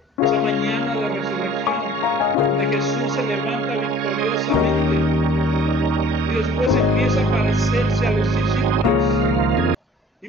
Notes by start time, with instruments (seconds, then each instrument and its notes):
0.18 grand piano C#3 C#4 F4 G#4
0.23 tonewheel organ G#3 C#4 F4 A#4, grand piano A#4 F5
1.67 grand piano G#5 C#6
2.03 grand piano F5 A#5
2.20 grand piano D#5 G#5
2.34 grand piano C#3 C#4 F4 G#4, tonewheel organ C#3 G#3 C4 F4 A#4
2.39 grand piano A#4 F5
2.44 tonewheel organ C#4
3.63 tonewheel organ A#4
3.82 tonewheel organ G#5
3.99 tonewheel organ A#4 C#5
4.18 tonewheel organ G#4 C5 D#5
4.36 tonewheel organ A#4
4.50 fingered electric bass D#2, grand piano D#3 C#4 D#4 F#4, tonewheel organ G3 C#4 D#4 A#4
4.55 grand piano A#4 D#5
4.61 grand piano G4
6.67 fingered electric bass G#1, grand piano G#2 C4 D#4 F#4, tonewheel organ F#3 C4 D#4
6.71 tonewheel organ G#4, grand piano G#4 C#5
6.80 grand piano D#5
8.84 fingered electric bass C#2, grand piano C#3 A#3 C#4 F4 G#4 C#5, tonewheel organ D#3 F3 A#3
9.21 tonewheel organ F4
9.57 fingered electric bass F2, tonewheel organ G#4